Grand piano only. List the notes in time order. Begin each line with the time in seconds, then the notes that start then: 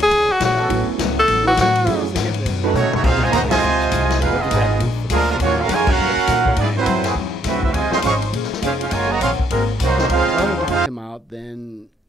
0.69 A3 B3 C#4 E4 F#4
1.87 A3 C#4 E4 F#4 G#4
2.64 A3 C#4 D#4 F#4 A4